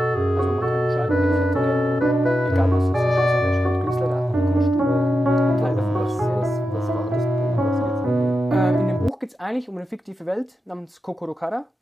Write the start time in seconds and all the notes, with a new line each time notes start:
Already playing: B2 F#4 A4
0.15 F#2 G#4
0.39 F#4
0.62 B2 F#4 A4
1.09 F#2 D4 B4
1.31 D4
1.55 B2 C#4 A4
2.01 B2 D4 B4
2.25 E4 B4
2.49 F#2
2.72 F#4
2.94 B2 G#4 D5
3.17 F#4
3.40 F#2
3.65 F#4
3.87 B2 F#4
4.34 F#2 D4
4.56 D4
4.79 B2 C#4
5.26 B2 C#4
5.49 E4
5.74 G#2
5.95 F#4
6.19 B2 G#4
6.42 E4
6.67 G#2
6.89 E4
7.12 B2 E4
7.58 G#2 C#4
7.82 C#4
8.04 B2 B3
8.51 B2 D4
8.74 E4
8.98 F#2